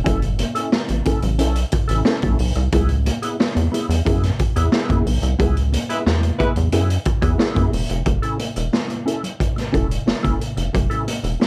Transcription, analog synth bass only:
0, 0, Header, 1, 2, 480
1, 0, Start_track
1, 0, Key_signature, 3, "minor"
1, 0, Tempo, 667408
1, 47, Time_signature, 4, 2, 24, 8
1, 8248, End_track
2, 0, Start_track
2, 0, Title_t, "Analog synth bass"
2, 0, Program_c, 0, 38
2, 44, Note_on_c, 0, 30, 97
2, 316, Note_off_c, 0, 30, 0
2, 646, Note_on_c, 0, 33, 77
2, 736, Note_off_c, 0, 33, 0
2, 883, Note_on_c, 0, 33, 96
2, 1004, Note_on_c, 0, 35, 102
2, 1014, Note_off_c, 0, 33, 0
2, 1185, Note_off_c, 0, 35, 0
2, 1369, Note_on_c, 0, 33, 80
2, 1457, Note_off_c, 0, 33, 0
2, 1606, Note_on_c, 0, 35, 85
2, 1695, Note_off_c, 0, 35, 0
2, 1725, Note_on_c, 0, 35, 89
2, 1815, Note_off_c, 0, 35, 0
2, 1843, Note_on_c, 0, 36, 96
2, 1934, Note_off_c, 0, 36, 0
2, 1963, Note_on_c, 0, 37, 106
2, 2234, Note_off_c, 0, 37, 0
2, 2563, Note_on_c, 0, 40, 93
2, 2653, Note_off_c, 0, 40, 0
2, 2798, Note_on_c, 0, 40, 91
2, 2890, Note_off_c, 0, 40, 0
2, 2924, Note_on_c, 0, 42, 88
2, 3104, Note_off_c, 0, 42, 0
2, 3281, Note_on_c, 0, 40, 89
2, 3372, Note_off_c, 0, 40, 0
2, 3525, Note_on_c, 0, 42, 84
2, 3614, Note_off_c, 0, 42, 0
2, 3639, Note_on_c, 0, 35, 79
2, 3730, Note_off_c, 0, 35, 0
2, 3759, Note_on_c, 0, 36, 99
2, 3850, Note_off_c, 0, 36, 0
2, 3882, Note_on_c, 0, 37, 96
2, 4153, Note_off_c, 0, 37, 0
2, 4362, Note_on_c, 0, 40, 91
2, 4542, Note_off_c, 0, 40, 0
2, 4725, Note_on_c, 0, 40, 96
2, 4814, Note_off_c, 0, 40, 0
2, 4839, Note_on_c, 0, 42, 98
2, 5021, Note_off_c, 0, 42, 0
2, 5197, Note_on_c, 0, 40, 95
2, 5288, Note_off_c, 0, 40, 0
2, 5440, Note_on_c, 0, 42, 91
2, 5531, Note_off_c, 0, 42, 0
2, 5561, Note_on_c, 0, 28, 94
2, 5651, Note_off_c, 0, 28, 0
2, 5682, Note_on_c, 0, 29, 103
2, 5773, Note_off_c, 0, 29, 0
2, 5799, Note_on_c, 0, 30, 94
2, 5890, Note_off_c, 0, 30, 0
2, 6162, Note_on_c, 0, 28, 87
2, 6252, Note_off_c, 0, 28, 0
2, 7007, Note_on_c, 0, 28, 87
2, 7187, Note_off_c, 0, 28, 0
2, 7245, Note_on_c, 0, 30, 45
2, 7293, Note_off_c, 0, 30, 0
2, 7369, Note_on_c, 0, 30, 76
2, 7458, Note_off_c, 0, 30, 0
2, 7603, Note_on_c, 0, 29, 79
2, 7695, Note_off_c, 0, 29, 0
2, 7730, Note_on_c, 0, 30, 92
2, 7820, Note_off_c, 0, 30, 0
2, 8081, Note_on_c, 0, 28, 91
2, 8174, Note_off_c, 0, 28, 0
2, 8248, End_track
0, 0, End_of_file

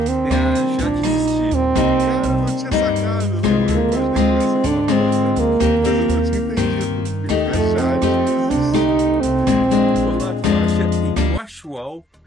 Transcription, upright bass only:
0, 0, Header, 1, 2, 480
1, 0, Start_track
1, 0, Key_signature, -3, "minor"
1, 0, Tempo, 482703
1, 1734, Time_signature, 4, 2, 24, 8
1, 11312, End_track
2, 0, Start_track
2, 0, Title_t, "Upright bass"
2, 0, Program_c, 0, 32
2, 0, Note_on_c, 0, 39, 83
2, 265, Note_off_c, 0, 39, 0
2, 296, Note_on_c, 0, 39, 82
2, 518, Note_off_c, 0, 39, 0
2, 782, Note_on_c, 0, 34, 88
2, 1458, Note_off_c, 0, 34, 0
2, 1502, Note_on_c, 0, 39, 75
2, 1722, Note_off_c, 0, 39, 0
2, 1740, Note_on_c, 0, 36, 86
2, 2184, Note_off_c, 0, 36, 0
2, 2220, Note_on_c, 0, 36, 83
2, 2440, Note_off_c, 0, 36, 0
2, 2698, Note_on_c, 0, 43, 93
2, 3376, Note_off_c, 0, 43, 0
2, 3414, Note_on_c, 0, 36, 75
2, 3638, Note_off_c, 0, 36, 0
2, 3654, Note_on_c, 0, 38, 84
2, 4101, Note_off_c, 0, 38, 0
2, 4128, Note_on_c, 0, 38, 82
2, 4354, Note_off_c, 0, 38, 0
2, 4616, Note_on_c, 0, 44, 89
2, 5296, Note_off_c, 0, 44, 0
2, 5328, Note_on_c, 0, 38, 77
2, 5554, Note_off_c, 0, 38, 0
2, 5578, Note_on_c, 0, 39, 84
2, 6023, Note_off_c, 0, 39, 0
2, 6050, Note_on_c, 0, 39, 79
2, 6275, Note_off_c, 0, 39, 0
2, 6531, Note_on_c, 0, 43, 88
2, 7214, Note_off_c, 0, 43, 0
2, 7252, Note_on_c, 0, 39, 71
2, 7477, Note_off_c, 0, 39, 0
2, 7489, Note_on_c, 0, 41, 84
2, 7939, Note_off_c, 0, 41, 0
2, 7971, Note_on_c, 0, 41, 79
2, 8196, Note_off_c, 0, 41, 0
2, 8454, Note_on_c, 0, 36, 89
2, 9136, Note_off_c, 0, 36, 0
2, 9179, Note_on_c, 0, 36, 74
2, 9401, Note_off_c, 0, 36, 0
2, 9413, Note_on_c, 0, 34, 81
2, 9861, Note_off_c, 0, 34, 0
2, 9889, Note_on_c, 0, 34, 79
2, 10116, Note_off_c, 0, 34, 0
2, 10378, Note_on_c, 0, 41, 97
2, 11058, Note_off_c, 0, 41, 0
2, 11098, Note_on_c, 0, 38, 81
2, 11312, Note_off_c, 0, 38, 0
2, 11312, End_track
0, 0, End_of_file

